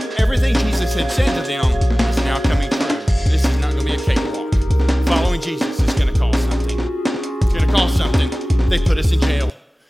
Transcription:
Already playing: G4 G#4 A#4 D#5 G#6
0.01 closed hi-hat
0.10 snare
0.18 D#1 F#4 G#4 C#5 F5, kick, closed hi-hat
0.37 A#1, closed hi-hat
0.55 snare, closed hi-hat
0.73 snare, closed hi-hat
0.82 closed hi-hat
0.91 closed hi-hat
1.00 snare
1.09 snare, closed hi-hat, open hi-hat
1.18 kick
1.27 snare, closed hi-hat
1.36 snare
1.44 closed hi-hat
1.63 D#1, kick, closed hi-hat
1.72 closed hi-hat
1.81 A#1, closed hi-hat
1.91 snare
1.99 snare, closed hi-hat
2.17 snare, closed hi-hat
2.26 snare
2.35 snare, closed hi-hat
2.44 G#1, snare, closed hi-hat
2.52 F#1, snare, closed hi-hat
2.63 closed hi-hat
2.71 snare, closed hi-hat
2.80 snare, closed hi-hat
2.89 snare, closed hi-hat
2.99 snare
3.08 F1 D#4 G4 G#4 A#4, kick, closed hi-hat, crash
3.26 C2, closed hi-hat
3.44 snare, closed hi-hat
3.62 closed hi-hat
3.71 closed hi-hat
3.80 closed hi-hat
3.89 snare
3.98 open hi-hat
4.07 kick
4.16 snare, closed hi-hat
4.25 snare
4.34 closed hi-hat
4.52 F1, kick, closed hi-hat
4.62 closed hi-hat
4.70 C2, closed hi-hat
4.80 snare
4.89 snare, closed hi-hat
5.07 snare, closed hi-hat
5.11 snare, closed hi-hat
5.16 snare, closed hi-hat
5.25 D#1, closed hi-hat
5.43 closed hi-hat
5.61 snare, closed hi-hat
5.79 G#1, snare, closed hi-hat
5.88 snare, closed hi-hat
5.97 D#1 C#4 F4 F#4, kick, closed hi-hat
6.15 A#1, closed hi-hat
6.33 snare, closed hi-hat
6.51 snare, closed hi-hat
6.60 closed hi-hat
6.69 closed hi-hat
6.78 snare
7.05 snare, closed hi-hat
7.14 snare
7.23 closed hi-hat
7.42 D#1, kick, closed hi-hat
7.51 closed hi-hat
7.59 A#1, closed hi-hat
7.68 snare
7.78 snare, closed hi-hat
7.96 kick, closed hi-hat
8.05 snare
8.14 C#2, snare, closed hi-hat
8.32 snare, closed hi-hat
8.41 closed hi-hat
8.50 A#1, closed hi-hat
8.59 snare
8.68 D#1
8.77 closed hi-hat
8.86 F1 A#3 D#4 G4, kick, closed hi-hat
9.04 C2, closed hi-hat
9.22 snare, closed hi-hat
9.41 closed hi-hat

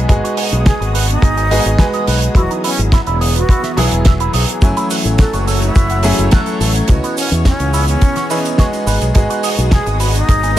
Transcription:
Already playing: B3 F#4 G#4 D#6
0.08 G#1 G#3 B3 D#4 F#4 G#4, kick, closed hi-hat
0.24 F#4, closed hi-hat
0.37 G#4, open hi-hat
0.52 B1, closed hi-hat
0.66 G#4, kick, snare, closed hi-hat
0.81 G#1 G#4, closed hi-hat
0.94 B4, open hi-hat
1.09 D#4, closed hi-hat
1.22 G#1 G#4, kick, closed hi-hat
1.37 G#5, closed hi-hat
1.50 G#3 B3 D#4 F#4 G#4 B4, open hi-hat
1.66 G#1, closed hi-hat
1.78 G#3 B3 D#4 F#4 B4 G#5, kick, snare, closed hi-hat
1.93 G#4, closed hi-hat
2.07 B1 B4, open hi-hat
2.22 closed hi-hat
2.35 E1 E3 F#3 B3 E4 F#4 D#5, kick, closed hi-hat
2.50 D#4, closed hi-hat
2.64 C#4 E4, open hi-hat
2.79 G#1, closed hi-hat
2.92 E4, kick, snare, closed hi-hat
3.06 E1 E4, closed hi-hat
3.21 G#4, open hi-hat
3.36 F#4, closed hi-hat
3.49 E4, kick, closed hi-hat
3.63 E5, snare, closed hi-hat
3.77 B1 F#3 B3 E4 G#4, open hi-hat
3.91 E1, closed hi-hat
4.05 E5, kick, snare, closed hi-hat
4.20 E4, closed hi-hat
4.33 B1 G#4, open hi-hat
4.49 closed hi-hat
4.61 F#1 F#3 A3 C#4 E4 F#4 C#5 G#5, kick, closed hi-hat, shaker
4.77 E4, closed hi-hat, shaker
4.90 F#4, open hi-hat, shaker
5.05 A1, closed hi-hat, shaker
5.18 F#4 A4, kick, snare, closed hi-hat, shaker
5.33 F#1 F#4, closed hi-hat, shaker
5.47 A4, open hi-hat, shaker
5.62 E4, closed hi-hat, shaker
5.75 F#1 F#4, kick, closed hi-hat, shaker
5.90 F#5, closed hi-hat, shaker
6.03 F#3 A3 C#4 E4 G#4 A4, open hi-hat, shaker
6.18 F#1, closed hi-hat, shaker
6.31 F#3 A3 C#4 E4 A4 F#5, kick, snare, closed hi-hat, shaker
6.46 F#4, closed hi-hat, shaker
6.60 A1 A4, open hi-hat, shaker
6.75 closed hi-hat, shaker
6.88 C#2 E3 B3 C#4 F#4 G#4 D#5, kick, closed hi-hat, shaker
7.04 B3, closed hi-hat, shaker
7.17 C#4, open hi-hat, shaker
7.31 E2, closed hi-hat, shaker
7.45 C#4, kick, snare, closed hi-hat, shaker
7.60 C#2 C#4, closed hi-hat, shaker
7.74 E4, open hi-hat, shaker
7.88 C#4, closed hi-hat, shaker
8.01 C#4, kick, closed hi-hat, shaker
8.16 C#5, snare, closed hi-hat, shaker
8.30 E3 B3 C#4 D#4 E4 G#4, open hi-hat, shaker
8.45 closed hi-hat, shaker
8.58 G#3 B3 D#4 F#4 G#4 C#5, kick, snare, closed hi-hat, shaker
8.73 C#4, closed hi-hat, shaker
8.87 G#1 B3 F#4 B4 D#6, open hi-hat, shaker
9.01 B1, closed hi-hat, shaker
9.14 G#1 G#3 B3 D#4 F#4 G#4, kick, closed hi-hat, shaker
9.30 F#4, closed hi-hat, shaker
9.43 G#4, open hi-hat, shaker
9.58 B1, closed hi-hat, shaker
9.71 G#4, kick, snare, closed hi-hat, shaker
9.86 G#1 G#4, closed hi-hat, shaker
10.00 B4, open hi-hat, shaker
10.14 D#4, closed hi-hat, shaker
10.29 G#1 G#4, kick, closed hi-hat, shaker
10.43 G#5, closed hi-hat, shaker

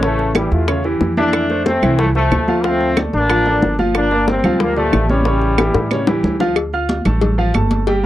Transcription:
Already playing: A1
0.03 C#3 E3 A3 C#4 C#5, high bongo, high conga
0.19 high bongo, high conga
0.35 E3 G3 E4 G4, high bongo, high conga, claves
0.51 E2 A3 F4, high bongo, high conga
0.68 C#3 C#4 C#5, high bongo, high conga, claves
0.84 E3 E4 G4, high bongo, high conga
1.01 F2, high bongo, low bongo, high conga
1.17 E3 A3 D4 E4 E5, high conga
1.33 high bongo, high conga, claves
1.50 A3 A4 C5, high bongo, high conga
1.66 A3 C4, high bongo, high conga
1.82 C2 E3 E4 E5, high bongo, high conga, low conga, claves
1.99 F3 A3, high bongo, high conga
2.15 F3 A3 A4 C5, high bongo, high conga
2.31 D2, high bongo, low bongo, high conga, claves
2.48 F3 F4 F5, high conga
2.64 F3 A3 C4 F4 F5, high bongo, high conga
2.81 high bongo, high conga
2.97 A3 A4 D5, high bongo, high conga, claves
3.13 A1 A#3 D4, high bongo, high conga
3.30 F3 F4 F5, high bongo, high conga, claves
3.46 F3 A4 D5, high bongo, high conga
3.62 G1, high bongo, low bongo, high conga
3.79 F3 F4 F5, high conga
3.95 A#3 D4, high bongo, high conga, claves
4.11 A#3 A#4 D5, high bongo, high conga
4.28 G3 C4, high bongo, high conga
4.44 D2 F3 F4 F5, high bongo, high conga, low conga, claves
4.60 G3 A#3, high bongo, high conga, low conga
4.76 A#2 F3 A3 G4 D5, high bongo, high conga
4.93 A1, high bongo, low bongo, high conga, claves
5.09 C#3 E3 G3 C#4 C#5, high conga
5.25 C#3 C#4 C#5, high bongo, high conga
5.42 high bongo, high conga
5.58 E3 E4 G4, high bongo, high conga, claves
5.75 A2, high bongo
5.91 C#3 C#4 C#5, high conga, claves
6.07 E3 E4 G4, low bongo, low conga
6.23 D2, low conga
6.40 F3 F4 F5, low bongo, low conga
6.56 cowbell, high conga, claves
6.73 F4 F5 F6, high conga
6.89 cowbell, high conga
7.05 A1 A3 A4 A5, cowbell, high conga, low conga, claves
7.21 cowbell, high conga, low conga
7.38 F3 F4 F5, high conga
7.54 G1 A3 A4 A5, cowbell, high conga, claves
7.71 cowbell, high conga
7.87 G3 G4 G5, cowbell, high conga

